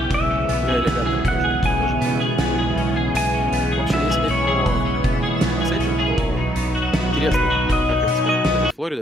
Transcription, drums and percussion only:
0.11 kick loud
0.11 closed hi-hat medium
0.49 closed hi-hat medium
0.87 snare loud
0.87 closed hi-hat medium
1.25 kick medium
1.25 closed hi-hat soft
1.63 kick medium
1.63 closed hi-hat medium
2.02 closed hi-hat medium
2.38 snare loud
2.38 closed hi-hat medium
2.78 closed hi-hat soft
3.15 closed hi-hat medium
3.52 closed hi-hat medium
3.90 snare loud
3.90 closed hi-hat medium
4.28 closed hi-hat medium
4.66 kick medium
4.66 closed hi-hat soft
5.04 kick medium
5.04 closed hi-hat soft
5.41 snare loud
5.41 closed hi-hat medium
5.80 closed hi-hat soft
6.18 kick loud
6.18 closed hi-hat medium
6.56 closed hi-hat medium
6.93 snare loud
6.93 closed hi-hat medium
7.31 kick medium
7.31 closed hi-hat medium
7.70 kick medium
7.70 closed hi-hat medium
8.08 closed hi-hat soft
8.45 snare loud
8.45 closed hi-hat medium

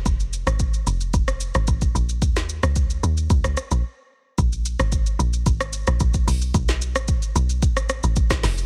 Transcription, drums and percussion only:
0.06 kick loud
0.06 shaker medium
0.20 shaker soft
0.33 shaker medium
0.47 cross-stick loud
0.47 shaker medium
0.59 kick medium
0.59 shaker medium
0.74 shaker soft
0.87 shaker loud
1.01 shaker soft
1.14 kick loud
1.14 shaker medium
1.28 cross-stick loud
1.28 shaker medium
1.40 shaker medium
1.55 cross-stick medium
1.55 shaker medium
1.67 kick loud
1.67 shaker medium
1.81 kick loud
1.81 shaker medium
1.96 shaker medium
2.09 shaker medium
2.22 kick loud
2.22 shaker medium
2.36 snare medium
2.36 shaker soft
2.49 shaker medium
2.63 cross-stick loud
2.63 shaker medium
2.76 kick medium
2.76 shaker medium
2.90 shaker soft
3.04 shaker loud
3.17 shaker soft
3.30 kick loud
3.30 shaker medium
3.44 cross-stick loud
3.44 shaker medium
3.57 cross-stick medium
3.57 shaker medium
3.71 shaker medium
4.38 kick loud
4.38 shaker medium
4.52 shaker medium
4.66 shaker medium
4.79 cross-stick loud
4.79 shaker medium
4.92 kick medium
4.92 shaker medium
5.06 shaker soft
5.20 shaker loud
5.33 shaker soft
5.46 kick loud
5.46 shaker medium
5.61 cross-stick loud
5.61 shaker medium
5.73 shaker medium
5.87 cross-stick medium
5.87 shaker medium
6.00 kick loud
6.00 shaker medium
6.14 kick loud
6.14 shaker medium
6.28 open hi-hat medium
6.28 shaker medium
6.41 shaker medium
6.54 kick loud
6.54 shaker medium
6.68 snare medium
6.68 shaker medium
6.82 shaker medium
6.96 cross-stick loud
6.96 shaker medium
7.08 kick medium
7.08 shaker medium
7.22 shaker medium
7.36 shaker loud
7.50 shaker medium
7.63 kick loud
7.63 shaker medium
7.77 cross-stick loud
7.77 shaker medium
7.89 cross-stick loud
7.89 shaker medium
8.03 shaker medium
8.16 kick loud
8.16 shaker medium
8.30 kick loud
8.30 cross-stick loud
8.30 snare medium
8.30 shaker medium
8.43 snare medium
8.43 open hi-hat medium
8.43 shaker medium
8.58 shaker medium

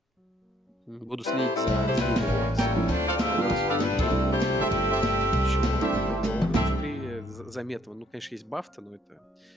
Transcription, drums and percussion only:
1.67 ride medium
1.97 snare medium
1.97 hi-hat pedal medium
1.97 ride medium
2.16 snare medium
2.16 ride medium
2.58 snare medium
2.58 hi-hat pedal soft
2.58 ride medium
2.89 ride medium
3.19 snare medium
3.19 hi-hat pedal medium
3.19 ride medium
3.50 ride medium
3.80 snare medium
3.80 hi-hat pedal soft
3.80 ride medium
3.98 kick medium
3.98 ride medium
4.41 snare medium
4.41 hi-hat pedal medium
4.41 ride medium
4.71 ride medium
5.03 snare medium
5.03 hi-hat pedal medium
5.03 ride medium
5.21 ride soft
5.33 ride medium
5.63 snare medium
5.63 hi-hat pedal medium
5.63 ride medium
5.81 ride soft
5.93 high tom soft
6.23 hi-hat pedal medium
6.23 high tom medium
6.41 mid tom medium
6.54 snare medium
6.54 floor tom medium
6.54 crash medium

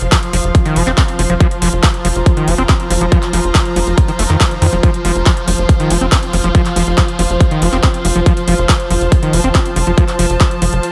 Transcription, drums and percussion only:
0.01 closed hi-hat soft
0.12 kick loud
0.12 clap loud
0.12 closed hi-hat medium
0.23 closed hi-hat soft
0.33 open hi-hat loud
0.44 closed hi-hat soft
0.55 kick loud
0.55 closed hi-hat medium
0.66 closed hi-hat soft
0.76 open hi-hat loud
0.87 clap soft
0.87 closed hi-hat soft
0.98 kick loud
0.98 clap loud
0.98 closed hi-hat medium
1.08 closed hi-hat soft
1.19 open hi-hat loud
1.30 closed hi-hat soft
1.40 kick loud
1.40 closed hi-hat medium
1.51 closed hi-hat soft
1.62 open hi-hat loud
1.83 kick loud
1.83 clap loud
1.83 closed hi-hat medium
1.94 closed hi-hat soft
2.05 open hi-hat loud
2.15 closed hi-hat soft
2.26 kick loud
2.26 closed hi-hat medium
2.37 closed hi-hat soft
2.48 open hi-hat loud
2.58 closed hi-hat soft
2.69 kick loud
2.69 clap loud
2.69 closed hi-hat medium
2.80 closed hi-hat soft
2.90 open hi-hat loud
3.01 closed hi-hat soft
3.12 kick loud
3.12 closed hi-hat medium
3.23 clap soft
3.23 closed hi-hat soft
3.33 open hi-hat loud
3.44 closed hi-hat soft
3.55 kick loud
3.55 clap loud
3.55 closed hi-hat medium
3.65 closed hi-hat soft
3.76 open hi-hat loud
3.87 closed hi-hat soft
3.98 kick loud
3.98 closed hi-hat medium
4.08 closed hi-hat soft
4.19 open hi-hat loud
4.30 clap soft
4.41 kick loud
4.41 clap loud
4.41 closed hi-hat medium
4.51 closed hi-hat soft
4.62 open hi-hat loud
4.73 closed hi-hat soft
4.83 kick loud
4.83 closed hi-hat medium
4.94 closed hi-hat soft
5.05 open hi-hat loud
5.16 closed hi-hat soft
5.26 kick loud
5.26 clap loud
5.26 closed hi-hat medium
5.37 closed hi-hat soft
5.48 open hi-hat loud
5.58 closed hi-hat soft
5.69 kick loud
5.69 closed hi-hat medium
5.80 closed hi-hat soft
5.90 open hi-hat loud
6.01 closed hi-hat soft
6.12 kick loud
6.12 clap loud
6.12 closed hi-hat medium
6.23 closed hi-hat soft
6.33 open hi-hat loud
6.44 closed hi-hat soft
6.55 kick loud
6.55 closed hi-hat medium
6.66 clap soft
6.66 closed hi-hat soft
6.76 open hi-hat loud
6.87 closed hi-hat soft
6.98 kick loud
6.98 clap loud
6.98 closed hi-hat medium
7.08 closed hi-hat soft
7.19 open hi-hat loud
7.30 closed hi-hat soft
7.41 kick loud
7.41 closed hi-hat medium
7.51 closed hi-hat soft
7.62 open hi-hat loud
7.73 clap soft
7.73 closed hi-hat soft
7.83 kick loud
7.83 clap loud
7.83 closed hi-hat medium
7.94 closed hi-hat soft
8.05 open hi-hat loud
8.15 closed hi-hat soft
8.26 kick loud
8.26 closed hi-hat medium
8.37 closed hi-hat soft
8.48 open hi-hat loud
8.58 closed hi-hat soft
8.69 kick loud
8.69 clap loud
8.69 closed hi-hat medium
8.80 closed hi-hat soft
8.90 open hi-hat loud
9.01 closed hi-hat soft
9.12 kick loud
9.12 closed hi-hat medium
9.23 closed hi-hat soft
9.33 open hi-hat loud
9.44 closed hi-hat soft
9.55 kick loud
9.55 clap loud
9.55 closed hi-hat medium
9.65 closed hi-hat soft
9.76 open hi-hat loud
9.87 closed hi-hat soft
9.98 kick loud
9.98 closed hi-hat medium
10.08 clap soft
10.08 closed hi-hat soft
10.19 open hi-hat loud
10.30 closed hi-hat soft
10.40 kick loud
10.40 clap loud
10.40 closed hi-hat medium
10.51 closed hi-hat soft
10.62 open hi-hat loud
10.73 closed hi-hat soft
10.83 closed hi-hat medium

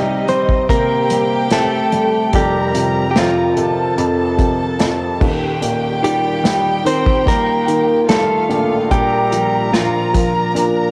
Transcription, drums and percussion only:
0.28 closed hi-hat medium
0.49 kick medium
0.69 kick medium
0.69 closed hi-hat medium
1.10 closed hi-hat medium
1.51 snare loud
1.51 closed hi-hat medium
1.92 closed hi-hat medium
2.33 kick medium
2.33 closed hi-hat medium
2.75 closed hi-hat medium
3.16 snare loud
3.16 closed hi-hat medium
3.57 closed hi-hat medium
3.98 closed hi-hat medium
4.39 kick medium
4.39 closed hi-hat medium
4.79 snare medium
4.79 closed hi-hat medium
5.21 kick loud
5.21 crash medium
5.62 closed hi-hat medium
6.04 closed hi-hat medium
6.45 snare medium
6.45 closed hi-hat medium
6.86 closed hi-hat medium
7.06 kick medium
7.27 kick medium
7.27 closed hi-hat medium
7.68 closed hi-hat medium
8.09 snare medium
8.09 closed hi-hat medium
8.50 closed hi-hat medium
8.91 kick medium
8.91 closed hi-hat medium
9.32 closed hi-hat medium
9.74 snare medium
9.74 closed hi-hat medium
10.14 kick medium
10.14 closed hi-hat medium
10.56 closed hi-hat medium

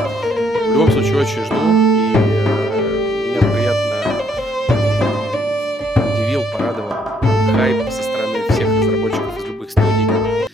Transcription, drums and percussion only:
0.40 darbuka ka soft
0.71 darbuka ka soft
0.87 frame drum medium
0.87 darbuka dum medium
1.51 darbuka tek medium
1.51 frame drum medium
2.14 frame drum medium
2.14 darbuka dum medium
2.46 darbuka tek medium
2.46 frame drum medium
2.94 darbuka ka soft
3.26 darbuka ka soft
3.41 darbuka dum medium
3.41 frame drum medium
4.05 darbuka tek medium
4.05 frame drum medium
4.69 darbuka dum medium
4.69 frame drum medium
5.01 darbuka tek medium
5.01 frame drum medium
5.49 darbuka ka soft
5.64 darbuka ka soft
5.96 darbuka dum medium
5.96 frame drum medium
6.59 darbuka tek medium
6.59 frame drum medium
6.75 darbuka ka medium
6.91 darbuka tek medium
7.06 darbuka ka medium
7.22 darbuka dum medium
7.22 frame drum medium
7.54 darbuka tek medium
7.54 frame drum medium
8.02 darbuka ka soft
8.18 darbuka ka soft
8.49 frame drum medium
8.49 darbuka dum medium
8.97 darbuka ka soft
9.13 darbuka tek medium
9.13 frame drum medium
9.77 darbuka dum loud
9.77 frame drum medium
10.09 darbuka tek medium
10.09 frame drum medium

